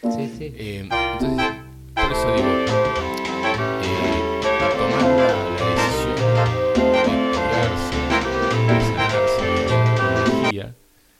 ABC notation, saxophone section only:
X:1
M:4/4
L:1/8
Q:"Swing" 1/4=205
K:F
V:1 name="Saxophone section"
z8 | z6 [A,EGc]2 | [CGAd]2 [A,EGc]2 [G,CEA]2 [G,CEA]2 | [E,A,^CG]2 [G,CEA]4 [A,EG^c]2 |
[CFAd]2 [A,EFc]2 [F,CEA]2 [CFAd]2 | [G,C_EB]2 [B,EGc]4 [A,EFc]2 | [CFAd]2 [A,DFc]2 [F,CDA]2 [F,CDA]2 | [E,B,CG]2 [G,CEA]4 [B,EGc]2 |
[CGAd]2 [A,EGc]2 [E,A,CG]2 [G,CEA]2 |]